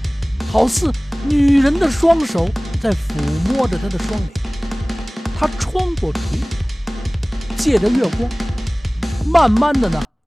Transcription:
<<
  \new Staff \with { instrumentName = "808-style bass" } { \clef bass \time 4/4 \key e \minor \tempo 4 = 167 g,,8. d,8. d,,16 r16 g,,4. g,,16 r16 | g,,2 r8 g,,4 g,,8~ | g,,8. d,8. d,,16 r16 g,,4. g,,16 r16 | e,,2 r8 e,,4 e,,8~ |
e,,8. b,,8. b,,16 r16 e,,4. e,,16 r16 | e,,2 r8 e,,4 e,,8~ | e,,8. b,,8. b,,8 g,,16 r8. e,,4 | }
  \new DrumStaff \with { instrumentName = "Drums" } \drummode { \time 4/4 <bd cymr>8 <bd cymr>8 <hho sn>16 bd16 cymr16 sn16 cymr16 bd16 cymr8 <cymr sn>8 cymr16 bd16 | <bd cymr>16 sn16 cymr16 sn16 <cymr sn>16 bd16 cymr16 sn16 cymr16 sn16 cymr16 bd16 <cymr sn>16 cymr16 <bd cymr>8 | <bd cymr>8 <cymr sn>16 <cymr sn>32 <cymr sn>32 <hho sn>16 bd16 <cymr sn>32 <cymr sn>32 <cymr sn>32 <cymr sn>32 cymr16 <cymr sn>8 cymr16 <cymr sn>32 <cymr sn>32 <cymr sn>32 <cymr sn>32 cymr8 | <bd cymr>16 sn16 cymr16 sn16 <cymr sn>16 bd16 <cymr sn>16 sn16 cymr16 sn16 <cymr sn>16 bd16 <cymr sn>16 cymr16 <bd cymr>8 |
<bd cymr>8 <bd cymr>8 <hho sn>16 bd16 cymr16 sn16 cymr16 bd16 cymr8 <cymr sn>8 cymr16 bd16 | <bd cymr>16 sn16 cymr16 sn16 <cymr sn>16 bd16 <cymr sn>16 <cymr sn>16 <cymr sn>16 <cymr sn>16 <cymr sn>16 bd16 <cymr sn>16 <cymr sn>16 bd16 <cymr sn>16 | <bd cymr>8 <bd cymr>8 <hho sn>16 bd8. cymr16 bd16 <cymr sn>8 <cymr sn>16 <cymr sn>16 <cymr sn>16 <cymr sn>16 | }
>>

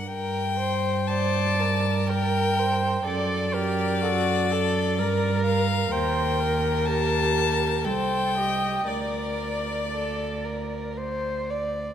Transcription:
<<
  \new Staff \with { instrumentName = "Violin" } { \time 3/4 \key g \minor \tempo 4 = 60 g''4 a''4 g''4 | d''2~ d''8 f''8 | g''4 a''4 g''4 | d''2 r4 | }
  \new Staff \with { instrumentName = "Viola" } { \time 3/4 \key g \minor r4 d''4 bes'8 c''8 | d''8 bes'8 a'8 a'8 bes'4 | c''8 bes'8 g'4 c''8 ees''8 | d''2~ d''8 r8 | }
  \new Staff \with { instrumentName = "Violin" } { \time 3/4 \key g \minor bes'8 c''8 c''8 bes'4. | a'8 g'8 fis'8 a'8 bes'4 | bes'2 a'8 g'8 | bes'4 a'8 bes'8 c''8 d''8 | }
  \new Staff \with { instrumentName = "Cello" } { \clef bass \time 3/4 \key g \minor g,2. | fis,2 g,4 | ees,2 c,4 | d,2. | }
>>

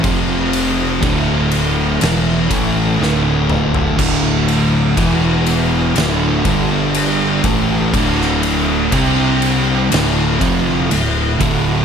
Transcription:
<<
  \new Staff \with { instrumentName = "String machine" } { \time 4/4 \key d \minor \tempo 4 = 61 << { g'4 e'2. | e'2~ e'8 a'4 e'8~ | e'4 d'4 e'2 | } \\ { <f c'>4 <d a>2. | <d a>4 <e b>4 <d a>8 <g d'>4 <d a>8~ | <d a>4 <c g>4 <d a>2 | } >> }
  \new Staff \with { instrumentName = "Distorted electric guitar" } { \clef bass \time 4/4 \key d \minor <f, c f>4 <d, a, d>4 <e, b, e>8 <a, e a>8 <d, a, d>4 | <d, a, d>4 <e, b, e>4 <d, a, d>8 <g, d g>4 <a, e a>8 | <d, a, d>4 <c g c'>4 <d, a, d>8 <f, c f>8 <d, a,>8 <d, a, d>8 | }
  \new Staff \with { instrumentName = "Distorted electric guitar" } { \clef bass \time 4/4 \key d \minor <f, c f>4 <d, a, d>4 <e, b, e>8 <a, e a>8 <d, a, d>4 | <d, a, d>4 <e, b, e>4 <d, a, d>8 <g, d g>4 <a, e a>8 | <d, a, d>4 <c g c'>4 <d, a, d>8 <f, c f>8 <d, a,>8 <d, a, d>8 | }
  \new Staff \with { instrumentName = "Overdriven electric guitar" } { \clef bass \time 4/4 \key d \minor <f, c f>4 <d, a, d>4 <e, b, e>8 <a, e a>8 <d, a, d>4 | <d, a, d>4 <e, b, e>4 <d, a, d>8 <g, d g>4 <a, e a>8 | <d, a, d>4 <c g c'>4 <d, a, d>8 <f, c f>8 <d, a,>8 <d, a, d>8 | }
  \new Staff \with { instrumentName = "Picked electric bass" } { \clef bass \time 4/4 \key d \minor f,,4 d,,4 e,,8 a,,8 d,,4 | d,,4 e,,4 d,,8 g,,4 a,,8 | d,,4 c,4 d,,8 f,,8 d,,8 d,,8 | }
  \new DrumStaff \with { instrumentName = "Drums" } \drummode { \time 4/4 <bd cymr>8 cymr8 <bd cymr>8 cymr8 <cymr sn>8 <bd cymr>8 sn8 toml16 tomfh16 | <cymc bd>8 cymr8 <bd cymr>8 cymr8 <cymr sn>8 <bd cymr>8 cymr8 <bd cymr>8 | <bd cymr>16 sn16 cymr8 <bd cymr>8 cymr8 <cymr sn>8 <bd cymr>8 cymr8 <bd cymr>8 | }
>>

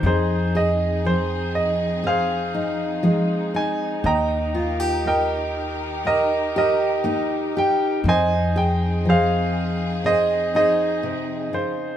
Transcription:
<<
  \new Staff \with { instrumentName = "Grand piano" } { \time 4/4 \key f \minor \tempo 4 = 60 << { c''8 ees''8 c''8 ees''8 f''4. aes''8 | bes''4 g''4 ees''8 ees''4 g''8 | aes''8 g''8 f''4 ees''8 ees''4 c''8 | } \\ { <ees' aes'>2 <aes' c''>2 | <ees'' g''>4 <bes' ees''>4 <g' bes'>8 <g' bes'>4. | <c'' ees''>4 <aes' c''>4 <aes' c''>8 <aes' c''>4. | } >> }
  \new Staff \with { instrumentName = "String section" } { \time 4/4 \key f \minor << { <f aes'>1 | <ees g' bes'>1 | <f aes'>1 | } \\ { <c' ees'>1~ | <c' ees'>1 | c'1 | } >> }
  \new Staff \with { instrumentName = "Steel-string acoustic guitar" } { \time 4/4 \key f \minor << { r8 aes'2 ees'8 aes8 ees'8 | r8 f'16 g'4.~ g'16 g'8 ees'8 g'8 | r8 aes'2 ees'4. | } \\ { f,4 f4 c4 f4 | ees4 bes4 bes,4 bes4 | f,4 f4 c4 c8 des8 | } >> }
  \new Staff \with { instrumentName = "Upright bass" } { \clef bass \time 4/4 \key f \minor f,1 | ees,1 | f,1 | }
>>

